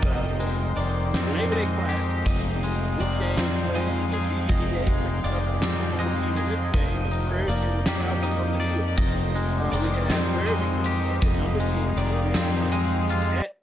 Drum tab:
HH |xxxxxx|xxxxxx|xxxxxx|xxxxxx|
SD |---o--|---o--|---o--|---o--|
BD |o-----|o-----|oo----|o-----|

HH |xxxxxx|xxxxxx|
SD |---o--|---o--|
BD |o-----|o-----|